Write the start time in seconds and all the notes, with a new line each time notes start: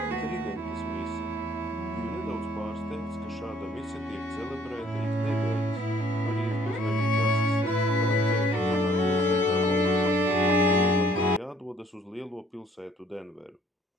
Already playing: D#2 G#4 B4
0.10 A3 F#4
0.62 E2 A3 E4 C#5
1.70 F#3
2.21 G#3
3.26 C#4
3.78 F#4
4.79 A2 C#4 E4
5.04 C#4
5.29 E4
5.53 C#4
5.76 A2 B3 E4
6.01 C#4
6.26 E4
6.51 C#4
6.75 A2 A3 E4 C#5
7.00 C#4
7.22 C#4 E4
7.45 C#4
7.65 A2 E4 B4
7.89 C#4
8.09 C#4 E4
8.32 C#4
8.52 F#2 D4 F#4 A4
8.75 D4
8.97 C#4 F#4
9.20 D4
9.41 F#2 D4 F#4
9.64 D4
9.86 F#4
10.08 D4
10.29 F#2 F#4 G#4
10.51 D4
10.72 F#4
10.94 D4
11.15 F#2 E4 F#4 G#4